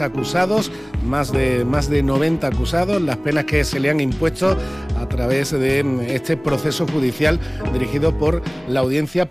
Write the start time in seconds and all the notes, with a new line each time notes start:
Already playing: C#3 G#3 E4 F#4 B4 D#5
0.13 C#3 G#3 D#4 E4
0.17 F#4 G#4
0.57 snare
0.94 F#1, kick, snare
1.28 G#3 D#4
1.34 G#1 D#3 G#3 B3 F#4 G#4 A#4, kick, closed hi-hat
1.39 B4
1.74 kick, closed hi-hat
1.95 kick
2.15 snare, closed hi-hat
2.36 muted upright bass stroke
2.52 A#1 F#4, kick, closed hi-hat
2.93 D#4, closed hi-hat
3.31 D#4, closed hi-hat
3.53 kick
3.72 snare, closed hi-hat
4.10 G#1, snare, closed hi-hat
4.44 C#3 G#3
4.48 C#2 E3 E4 G#4 D#5, kick, closed hi-hat
4.53 F#4 B4
4.89 kick, closed hi-hat
5.11 kick
5.31 snare, closed hi-hat
5.52 muted upright bass stroke
5.68 G#1 F#4, closed hi-hat
6.08 E4, closed hi-hat
6.44 C#3 G#3 D#4 E4, closed hi-hat
6.48 F#4 G#4 B4
6.88 snare, closed hi-hat
7.26 F#1, kick, snare, closed hi-hat
7.60 G#3 D#4
7.65 G#1 D#3 G#3 F#4 G#4 A#4, kick, closed hi-hat
7.71 B4
8.05 kick, closed hi-hat
8.26 kick
8.46 snare, closed hi-hat
8.67 muted upright bass stroke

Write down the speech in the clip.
acusados, más de, más de 90 acusados, las penas que se le han impuesto a través de mm, este proceso judicial dirigido por la audiencia